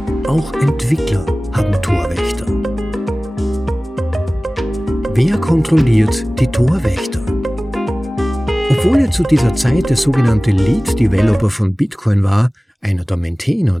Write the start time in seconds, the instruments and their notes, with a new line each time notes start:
Already playing: analog synth pad G5, downlifter
0.07 808-style bass D#1, analog synth pad D#3 A#3 C#4, marimba A#3 C#4 D#4 G4, kick, shaker
0.24 clean electric guitar C5, shaker
0.38 clean electric guitar G4, shaker
0.53 marimba A#3 C#4 D#4 G4, alto saxophone G4, cross-stick, shaker
0.67 clean electric guitar A#4, kick, shaker
0.83 shaker
0.97 808-style bass G1, marimba A#3 C#4 D#4 G4, alto saxophone A#4, open hi-hat, shaker
1.13 shaker
1.27 808-style bass A#1, analog synth pad G#3, marimba A#3 C#4 F4 G#4, clean electric guitar A#4, kick, shaker
1.44 shaker
1.57 808-style bass F1, alto saxophone D#4, clean electric guitar C5, shaker
1.73 clean electric guitar C#5, cross-stick, mid tom, shaker
1.87 808-style bass F1, alto saxophone F4, kick, cross-stick, shaker
2.04 clean electric guitar C5, shaker
2.17 808-style bass A#1, marimba A#3 C#4 F4 G#4, alto saxophone G#4, clean electric guitar A#4, cross-stick, clap, shaker
2.34 shaker
2.47 808-style bass G#1, marimba G#3 C4 D#4 G4, analog synth pad C4 G4, kick, shaker
2.64 clean electric guitar C5, shaker
2.78 clean electric guitar G#4, shaker
2.93 marimba G#3 C4 D#4 G4, cross-stick, shaker
3.07 clean electric guitar A#4, kick, shaker
3.23 shaker
3.37 808-style bass C2, marimba G#3 C4 D#4 G4, open hi-hat, shaker
3.54 shaker
3.68 clean electric guitar A#4, kick, shaker
3.84 shaker
3.97 808-style bass D#2, clean electric guitar C5, shaker
4.13 clean electric guitar D#5, cross-stick, mid tom, shaker
4.27 808-style bass G#1, kick, shaker
4.44 clean electric guitar C5, shaker
4.57 808-style bass G#1, marimba G#3 C4 D#4 G4, clean electric guitar A#4, cross-stick, clap, shaker
4.74 shaker
4.87 808-style bass D#1, analog synth pad D#3 A#3 C#4, marimba A#3 C#4 D#4 G4, kick, shaker
5.04 clean electric guitar C5, shaker
5.18 clean electric guitar G4, shaker
5.33 marimba A#3 C#4 D#4 G4, cross-stick, mid tom, shaker
5.47 clean electric guitar A#4, kick, shaker
5.63 shaker
5.77 808-style bass G1, marimba A#3 C#4 D#4 G4, cross-stick, clap, shaker
5.94 shaker
6.07 808-style bass A#1, analog synth pad G#3 C#4, marimba A#3 C#4 F4 G#4, clean electric guitar A#4, kick, shaker
6.24 shaker
6.37 808-style bass G#1, clean electric guitar C5, shaker
6.54 808-style bass G#1, clean electric guitar C#5, mid tom, shaker
6.67 kick, cross-stick, shaker
6.84 808-style bass A#1, clean electric guitar C5, shaker
6.97 marimba A#3 C#4 F4 G#4, clean electric guitar A#4, cross-stick, clap, shaker
7.14 808-style bass G1, shaker
7.27 808-style bass G#1, marimba G#3 C4 D#4 G4, analog synth pad C4 G5, kick, shaker
7.44 clean electric guitar C5, shaker
7.58 clean electric guitar G#4, shaker
7.73 marimba G#3 C4 D#4 G4, alto saxophone F4, cross-stick, shaker
7.87 clean electric guitar A#4, kick, shaker
8.03 shaker
8.17 808-style bass C2, marimba G#3 C4 D#4 G4, alto saxophone G4, open hi-hat, shaker
8.34 shaker
8.48 alto saxophone G#4, clean electric guitar A#4, kick, shaker
8.64 shaker
8.78 808-style bass D#2, clean electric guitar C5, shaker
8.93 clean electric guitar D#5, cross-stick, mid tom, shaker
9.07 808-style bass G#1, kick, shaker
9.24 clean electric guitar C5, shaker
9.37 808-style bass G#1, marimba G#3 C4 D#4 G4, alto saxophone F4, clean electric guitar A#4, cross-stick, clap, shaker
9.54 shaker
9.67 808-style bass D#1, analog synth pad D#3 A#3 C#4, marimba A#3 C#4 D#4 G4, kick, shaker
9.84 clean electric guitar C5, shaker
9.98 clean electric guitar G4, shaker
10.13 marimba A#3 C#4 D#4 G4, alto saxophone G4, cross-stick, shaker
10.27 clean electric guitar A#4, kick, shaker
10.43 shaker
10.57 808-style bass G1, marimba A#3 C#4 D#4 G4, alto saxophone A#4, open hi-hat, shaker
10.73 shaker
10.87 808-style bass A#1, analog synth pad G#3 C#4, marimba A#3 C#4 F4 G#4, clean electric guitar A#4, kick, shaker
11.04 shaker
11.17 808-style bass F1, alto saxophone D#4, clean electric guitar C5, shaker
11.33 clean electric guitar C#5, cross-stick, mid tom, shaker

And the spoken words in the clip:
auch Entwickler haben Torwächter. Wer kontrolliert die Torwächter? Obwohl er zu dieser Zeit der sogenannte Lead Developer von Bitcoin war, einer der Maintainer,